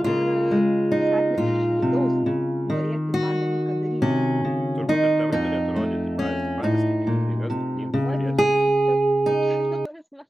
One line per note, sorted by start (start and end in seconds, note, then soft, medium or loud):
0.00 0.50 G#3 soft
0.00 0.49 D#4 medium
0.04 1.38 C#3 medium
0.04 1.36 F4 medium
0.51 2.70 G#3 soft
0.92 2.24 D#4 medium
1.38 1.82 A#2 medium
1.38 2.69 F4 medium
1.82 2.26 C3 medium
2.26 2.70 C#3 medium
2.70 4.88 D#3 medium
3.14 4.88 F#4 loud
4.02 4.44 C3 medium
4.02 4.89 C#4 medium
4.45 4.88 C#3 medium
4.89 5.32 D#3 medium
4.89 5.31 D#4 medium
5.32 6.63 F2 medium
5.32 6.18 D#4 medium
5.76 7.89 A3 soft
6.19 6.63 C#4 medium
6.63 7.07 A2 medium
6.63 7.95 D#4 medium
7.07 7.49 A#2 medium
7.50 7.93 C3 medium
7.94 9.86 C#3 medium
8.38 9.86 G#4 loud
9.26 9.86 D#4 medium